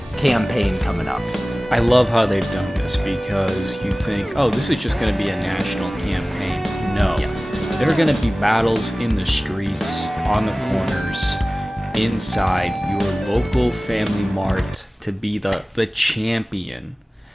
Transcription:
0.00 1.87 A3 medium
0.00 1.86 D4 medium
0.00 1.86 F#4 medium
0.00 1.86 D5 medium
0.11 0.23 D1 medium
0.11 0.30 B4 medium
0.27 0.51 F#1 medium
0.27 0.64 D5 medium
0.27 snare medium
0.27 open hi-hat medium
0.63 0.75 F#1 medium
0.63 0.83 B4 medium
0.63 kick medium
0.73 snare soft
0.80 1.04 A1 medium
0.80 1.17 A4 medium
0.80 kick loud
0.80 open hi-hat soft
1.18 1.29 A1 medium
1.18 1.87 B4 medium
1.27 snare soft
1.34 1.58 B1 medium
1.34 snare loud
1.34 open hi-hat medium
1.71 1.82 B1 medium
1.79 kick medium
1.87 2.09 G1 medium
1.87 3.98 B3 medium
1.87 3.98 D4 medium
1.87 3.98 G4 medium
1.87 3.99 D5 medium
1.87 2.75 D5 medium
1.87 kick loud
1.87 open hi-hat medium
2.24 2.35 C2 medium
2.41 2.63 G1 medium
2.41 snare loud
2.41 open hi-hat medium
2.76 2.88 G1 medium
2.76 4.32 B4 medium
2.76 kick medium
2.86 snare soft
2.94 3.16 G1 medium
2.94 kick loud
2.94 open hi-hat medium
3.30 3.41 G1 medium
3.46 3.69 B1 medium
3.46 snare loud
3.46 open hi-hat medium
3.81 3.93 B1 medium
3.91 kick medium
4.00 4.22 D1 medium
4.00 8.20 A3 medium
4.00 8.21 D4 medium
4.00 8.20 F#4 medium
4.00 8.20 D5 medium
4.00 kick medium
4.00 open hi-hat medium
4.35 4.46 D1 medium
4.52 4.75 F#1 medium
4.52 snare loud
4.52 open hi-hat medium
4.88 5.00 F#1 medium
4.88 5.07 F#4 medium
4.88 5.06 D5 medium
4.88 kick medium
4.98 snare soft
5.06 5.28 A1 medium
5.06 5.24 F#4 medium
5.06 5.25 D5 medium
5.06 kick loud
5.06 open hi-hat soft
5.27 5.42 F#4 medium
5.27 5.46 D5 medium
5.39 5.51 A1 medium
5.44 5.60 D4 medium
5.44 5.61 B4 medium
5.58 5.80 B1 medium
5.58 snare loud
5.58 open hi-hat medium
5.62 5.77 D4 medium
5.62 5.79 B4 medium
5.80 5.95 D4 medium
5.80 5.96 B4 medium
5.94 6.05 B1 medium
5.94 6.12 C4 medium
5.94 6.13 A4 medium
6.03 kick medium
6.12 6.34 G1 medium
6.12 6.30 C4 medium
6.12 6.30 A4 medium
6.12 kick loud
6.12 open hi-hat medium
6.31 6.47 C4 medium
6.31 6.48 A4 medium
6.48 6.59 G1 medium
6.48 8.04 F#4 medium
6.65 6.88 D1 medium
6.65 snare loud
6.65 open hi-hat medium
6.99 7.11 D1 medium
6.99 kick medium
7.17 7.39 D1 medium
7.17 kick loud
7.17 snare medium
7.35 snare medium
7.53 7.65 D1 medium
7.53 snare medium
7.62 snare medium
7.71 7.94 F#1 medium
7.71 snare medium
7.88 snare medium
8.06 8.19 F#1 medium
8.06 snare medium
8.14 snare medium
8.22 8.45 G1 medium
8.22 12.43 B3 medium
8.22 12.43 D4 medium
8.22 12.43 G4 medium
8.22 12.43 D5 medium
8.22 kick loud
8.22 open hi-hat medium
8.59 8.70 G1 medium
8.76 8.99 B1 medium
8.76 snare loud
8.76 open hi-hat medium
9.10 9.23 B1 medium
9.10 kick medium
9.28 9.50 D2 medium
9.28 kick loud
9.28 open hi-hat medium
9.66 9.77 D2 medium
9.73 snare soft
9.80 10.05 E2 medium
9.80 10.00 A4 medium
9.80 10.00 F#5 medium
9.80 snare loud
9.80 open hi-hat medium
10.01 10.17 A4 medium
10.01 10.18 F#5 medium
10.17 10.28 E2 medium
10.17 10.35 A4 medium
10.17 10.36 F#5 medium
10.25 kick medium
10.34 10.57 C2 loud
10.34 10.53 G4 medium
10.34 10.54 E5 loud
10.34 kick loud
10.34 open hi-hat medium
10.56 10.71 G4 medium
10.56 10.72 E5 medium
10.71 10.82 C2 medium
10.71 10.89 G4 medium
10.71 10.92 E5 medium
10.88 11.11 G1 medium
10.88 snare loud
10.88 open hi-hat medium
10.92 11.93 G5 medium
11.23 11.35 G1 medium
11.23 kick medium
11.32 snare soft
11.41 11.63 G1 medium
11.41 kick loud
11.41 open hi-hat medium
11.77 11.88 G1 medium
11.94 12.16 B1 medium
11.94 snare loud
11.94 open hi-hat medium
12.27 12.39 B1 medium
12.33 13.00 G5 loud
12.38 kick medium
12.47 12.69 D1 loud
12.47 14.75 F#3 medium
12.47 14.75 A3 medium
12.47 14.75 D4 medium
12.47 14.75 D5 medium
12.47 kick medium
12.47 open hi-hat medium
12.81 12.93 D1 medium
13.00 13.22 F#1 medium
13.00 snare loud
13.00 open hi-hat medium
13.04 13.22 D5 medium
13.22 13.38 C5 medium
13.35 13.46 F#1 medium
13.35 13.54 A4 loud
13.35 kick medium
13.52 13.75 A1 medium
13.52 14.06 A4 loud
13.52 kick loud
13.52 open hi-hat medium
13.90 14.01 A1 medium
13.97 snare soft
14.06 14.29 B1 medium
14.06 snare loud
14.06 open hi-hat medium
14.44 14.54 B1 medium
14.50 kick medium
14.59 14.75 G1 medium
14.59 kick loud
14.59 open hi-hat medium

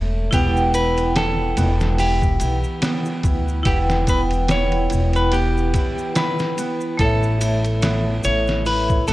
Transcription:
0.00 0.29 E1 medium
0.31 1.54 E1 medium
0.31 9.12 E3 medium
0.31 1.57 B3 loud
0.31 2.36 E4 loud
0.31 9.12 E4 medium
0.31 0.74 G4 medium
0.31 2.37 B4 medium
0.31 kick loud
0.31 ride medium
0.31 maracas soft
0.35 2.38 F#5 medium
0.35 2.39 G5 loud
0.57 maracas soft
0.74 1.15 E4 medium
0.74 1.16 B4 loud
0.74 ride medium
0.74 triangle medium
0.74 maracas loud
0.97 ride soft
0.97 maracas soft
1.15 1.98 E4 medium
1.15 1.99 A4 loud
1.15 snare loud
1.15 ride medium
1.15 maracas soft
1.57 2.38 E1 loud
1.57 2.82 B3 loud
1.57 ride medium
1.57 maracas medium
1.80 snare soft
1.80 maracas soft
1.98 2.40 E4 medium
1.98 2.79 G4 medium
1.98 open hi-hat medium
1.98 maracas medium
2.22 kick medium
2.22 maracas soft
2.40 2.62 B1 medium
2.40 3.23 E4 medium
2.40 ride medium
2.40 triangle medium
2.40 maracas medium
2.64 maracas soft
2.82 4.07 B3 loud
2.82 snare loud
2.82 ride medium
2.82 maracas medium
3.05 maracas soft
3.23 3.62 D2 loud
3.23 3.65 E4 medium
3.23 kick medium
3.23 ride medium
3.23 maracas medium
3.48 maracas soft
3.63 4.87 E1 loud
3.63 5.69 E4 loud
3.63 4.49 E4 medium
3.63 3.78 G4 medium
3.63 5.70 B4 medium
3.63 kick loud
3.63 ride medium
3.63 maracas medium
3.68 5.71 F#5 medium
3.68 5.72 G5 loud
3.90 snare medium
3.90 maracas soft
4.07 5.32 B3 loud
4.07 4.20 B4 loud
4.07 kick medium
4.07 ride medium
4.07 triangle medium
4.07 maracas loud
4.31 ride soft
4.31 maracas soft
4.48 4.90 E4 medium
4.48 5.12 C#5 loud
4.48 snare loud
4.48 ride medium
4.48 maracas medium
4.72 ride soft
4.90 5.71 E1 loud
4.90 5.74 E4 medium
4.90 ride medium
4.90 maracas medium
5.13 5.34 B4 medium
5.13 ride soft
5.13 maracas soft
5.32 6.58 B3 loud
5.32 6.12 G4 medium
5.32 ride medium
5.32 maracas medium
5.57 maracas soft
5.74 6.16 E4 medium
5.74 kick medium
5.74 ride medium
5.74 maracas medium
5.98 maracas soft
6.16 6.99 E4 medium
6.16 7.00 B4 loud
6.16 snare loud
6.16 ride medium
6.16 maracas soft
6.39 snare soft
6.39 maracas soft
6.58 7.82 B3 loud
6.58 ride medium
6.58 maracas medium
6.81 maracas soft
6.97 8.21 A1 loud
6.97 9.02 A3 loud
6.97 7.40 E4 medium
6.97 9.04 A4 medium
6.97 8.24 A4 loud
6.97 kick loud
6.97 ride medium
6.97 maracas soft
7.02 9.05 C#5 medium
7.02 9.06 E5 loud
7.23 maracas soft
7.41 8.24 E4 medium
7.41 ride medium
7.41 triangle medium
7.41 maracas medium
7.64 ride soft
7.64 maracas soft
7.82 9.07 B3 medium
7.82 snare loud
7.82 ride medium
7.82 maracas soft
8.24 9.05 A1 loud
8.24 8.65 E4 medium
8.24 8.63 C#5 loud
8.24 ride medium
8.24 maracas medium
8.47 snare soft
8.47 maracas soft
8.66 9.12 E4 medium
8.66 9.07 B4 medium
8.66 open hi-hat medium
8.66 maracas soft
8.89 kick loud
8.89 maracas soft
9.08 9.12 E1 loud
9.08 9.12 B3 loud
9.08 9.12 A4 medium
9.08 ride medium
9.08 triangle medium
9.08 maracas medium

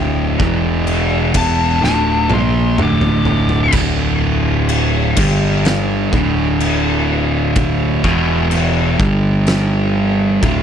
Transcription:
0.00 0.36 D1 medium
0.00 0.39 D2 medium
0.00 0.39 A2 medium
0.00 0.39 D3 loud
0.39 1.31 E1 loud
0.39 1.33 E2 loud
0.39 1.34 B2 loud
0.39 1.35 E3 loud
0.39 kick loud
0.87 crash medium
1.34 1.80 E1 medium
1.34 1.81 E2 medium
1.34 1.82 B2 medium
1.34 1.82 E3 medium
1.34 1.83 A5 loud
1.34 kick loud
1.34 crash loud
1.81 2.28 D1 loud
1.81 2.29 D2 medium
1.81 2.29 A2 loud
1.81 2.29 D3 loud
1.81 2.30 A5 loud
1.81 snare medium
2.29 2.75 A#1 loud
2.29 2.76 A#2 loud
2.29 2.77 F3 loud
2.29 2.77 A#3 loud
2.29 high tom medium
2.33 2.79 C6 medium
2.78 3.70 D1 loud
2.78 3.73 D2 loud
2.78 3.73 A2 loud
2.78 3.73 D3 loud
2.78 mid tom medium
2.82 3.73 D6 loud
3.01 mid tom medium
3.25 floor tom medium
3.49 floor tom medium
3.72 5.13 D1 loud
3.72 5.16 D2 loud
3.72 5.16 A2 loud
3.72 5.16 D3 loud
3.72 kick loud
3.72 crash loud
3.72 crash medium
4.69 crash medium
5.17 6.09 G1 loud
5.17 6.11 G2 medium
5.17 6.12 D3 medium
5.17 6.12 G3 loud
5.17 kick loud
5.17 crash loud
5.65 snare loud
5.65 crash medium
6.13 8.00 D1 medium
6.13 8.04 D2 medium
6.13 8.04 A2 loud
6.13 8.04 D3 loud
6.13 kick loud
6.60 crash medium
7.56 kick loud
7.56 crash medium
8.04 8.95 E1 loud
8.04 8.98 E2 medium
8.04 8.98 B2 loud
8.04 8.98 E3 loud
8.04 kick loud
8.51 crash medium
8.99 10.38 G1 loud
8.99 10.41 G2 medium
8.99 10.41 D3 loud
8.99 10.42 G3 loud
8.99 kick loud
9.47 snare loud
9.47 crash medium
10.42 10.63 D1 loud
10.42 10.63 D2 medium
10.42 10.63 A2 loud
10.42 10.63 D3 loud
10.42 kick loud
10.42 crash medium

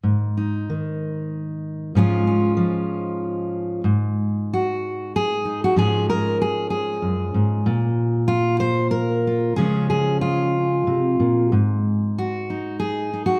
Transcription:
0.03 1.95 G#2 soft
0.37 1.92 D#4 soft
0.70 1.96 D#3 soft
1.95 3.81 G#2 medium
1.95 2.56 F3 soft
1.95 5.76 G#3 soft
1.95 2.26 C#4 soft
1.95 3.87 F4 medium
2.27 3.81 C#4 soft
2.57 3.81 F3 soft
3.84 5.72 G#2 soft
4.53 5.15 F#4 medium
5.16 5.62 G#4 medium
5.45 5.73 D#4 soft
5.64 5.78 F#4 medium
5.76 7.02 G#2 medium
5.76 9.26 F3 soft
5.76 7.66 G#3 soft
5.76 8.63 C#4 soft
5.76 6.09 G#4 medium
6.10 6.40 A#4 medium
6.42 6.69 G#4 medium
6.70 7.65 G#4 medium
7.02 7.34 F#2 soft
7.34 7.66 G#2 soft
7.66 9.57 A#2 medium
8.28 8.60 F4 medium
8.60 8.90 C5 medium
8.91 9.56 A#4 medium
9.27 9.55 F4 soft
9.56 10.87 C#3 medium
9.56 11.49 F3 soft
9.56 13.39 G#3 soft
9.56 10.55 C#4 soft
9.56 9.89 G#4 medium
9.90 10.21 G#4 medium
10.21 11.52 F4 medium
10.87 11.19 C3 soft
11.20 11.53 A#2 soft
11.52 13.39 G#2 medium
12.18 12.79 F#4 medium
12.50 13.12 D#4 soft
12.80 13.25 G#4 medium
13.13 13.39 D#4 soft
13.26 13.39 F#4 medium

